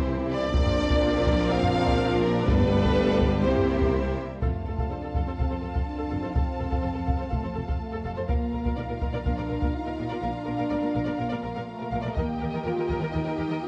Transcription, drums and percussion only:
0.54 taiko loud
0.66 taiko low medium
0.90 taiko medium
1.27 taiko medium
1.63 taiko low medium
1.87 taiko medium
2.48 taiko loud
2.60 taiko low medium
2.85 taiko medium
3.21 taiko medium
3.57 taiko low soft
3.81 taiko medium
4.42 taiko medium
4.78 taiko medium
5.15 taiko medium
5.39 taiko medium
5.76 taiko medium
6.36 taiko medium
6.72 taiko medium
7.08 taiko medium
7.32 taiko medium
7.69 taiko medium
8.29 taiko medium
8.65 taiko medium
9.02 taiko medium
9.26 taiko medium
9.62 taiko medium
12.17 taiko medium
12.89 taiko soft

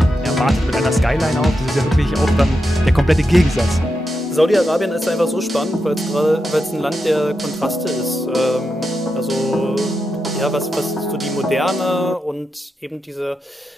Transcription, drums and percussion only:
0.01 kick loud
0.01 closed hi-hat medium
0.25 open hi-hat loud
0.37 closed hi-hat medium
0.49 kick loud
0.49 snare loud
0.49 closed hi-hat medium
0.73 open hi-hat loud
0.85 closed hi-hat medium
0.96 kick loud
0.96 snare soft
0.96 closed hi-hat medium
1.20 open hi-hat loud
1.32 closed hi-hat medium
1.44 kick loud
1.44 snare loud
1.44 closed hi-hat medium
1.68 open hi-hat loud
1.80 closed hi-hat medium
1.92 kick loud
1.92 closed hi-hat medium
2.16 open hi-hat loud
2.28 snare soft
2.28 closed hi-hat medium
2.39 kick loud
2.39 snare loud
2.39 closed hi-hat medium
2.63 open hi-hat loud
2.76 closed hi-hat medium
2.87 kick loud
2.87 closed hi-hat medium
3.11 kick medium
3.11 open hi-hat loud
3.23 closed hi-hat medium
3.35 kick loud
3.35 snare loud
3.35 closed hi-hat medium
3.59 open hi-hat loud
3.71 closed hi-hat medium
4.07 open hi-hat loud
4.54 open hi-hat medium
5.02 open hi-hat loud
5.50 open hi-hat loud
5.97 open hi-hat loud
6.45 open hi-hat medium
6.92 open hi-hat loud
7.40 open hi-hat loud
7.87 open hi-hat loud
8.35 open hi-hat loud
8.82 open hi-hat loud
9.30 open hi-hat loud
9.77 open hi-hat loud
10.25 open hi-hat loud
10.73 open hi-hat loud
11.20 open hi-hat loud
11.68 open hi-hat loud

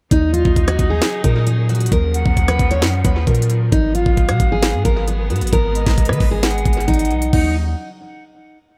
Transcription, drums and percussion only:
0.11 kick loud
0.11 closed hi-hat medium
0.34 closed hi-hat medium
0.45 kick loud
0.56 kick medium
0.56 closed hi-hat medium
0.68 cross-stick loud
0.68 closed hi-hat medium
0.79 kick medium
0.79 closed hi-hat medium
1.02 snare loud
1.02 closed hi-hat medium
1.24 kick loud
1.24 closed hi-hat medium
1.47 closed hi-hat medium
1.69 closed hi-hat soft
1.75 closed hi-hat medium
1.80 closed hi-hat medium
1.86 closed hi-hat medium
1.92 kick loud
1.92 closed hi-hat medium
2.14 closed hi-hat medium
2.26 kick medium
2.37 kick medium
2.37 closed hi-hat medium
2.48 cross-stick loud
2.48 closed hi-hat medium
2.59 kick loud
2.59 closed hi-hat medium
2.71 closed hi-hat medium
2.82 snare loud
2.82 closed hi-hat medium
3.05 kick loud
3.05 closed hi-hat medium
3.27 kick medium
3.27 closed hi-hat soft
3.35 closed hi-hat medium
3.42 closed hi-hat medium
3.50 closed hi-hat medium
3.72 kick loud
3.72 closed hi-hat medium
3.95 closed hi-hat medium
4.06 kick medium
4.17 kick medium
4.17 closed hi-hat medium
4.29 cross-stick loud
4.29 closed hi-hat medium
4.40 kick loud
4.40 closed hi-hat medium
4.62 snare loud
4.62 closed hi-hat medium
4.85 kick loud
4.85 closed hi-hat medium
5.08 closed hi-hat medium
5.30 closed hi-hat soft
5.36 closed hi-hat medium
5.41 closed hi-hat medium
5.47 closed hi-hat medium
5.53 kick loud
5.53 closed hi-hat medium
5.75 closed hi-hat medium
5.86 kick loud
5.86 snare medium
5.98 kick loud
5.98 closed hi-hat medium
6.05 cross-stick loud
6.05 closed hi-hat medium
6.13 closed hi-hat medium
6.20 kick loud
6.20 open hi-hat medium
6.43 snare loud
6.43 closed hi-hat medium
6.50 closed hi-hat medium
6.58 closed hi-hat medium
6.65 kick loud
6.65 closed hi-hat medium
6.73 closed hi-hat medium
6.80 closed hi-hat medium
6.88 kick medium
6.88 closed hi-hat medium
6.94 closed hi-hat medium
6.99 closed hi-hat medium
7.05 closed hi-hat medium
7.11 closed hi-hat soft
7.22 closed hi-hat medium
7.33 kick loud
7.33 crash medium

